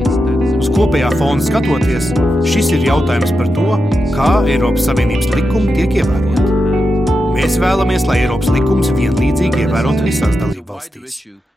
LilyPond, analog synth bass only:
\new Staff \with { instrumentName = "Analog synth bass" } { \clef bass \time 6/8 \key c \lydian \tempo 4. = 57 c,4 d,4. b,,8 | e,4 f,4 gis,8 e,,8 | a,,4 b,,4. d,8 | g,,4 a,,4 b,,8 g,,8 |
c,4 d,4. b,,8 | }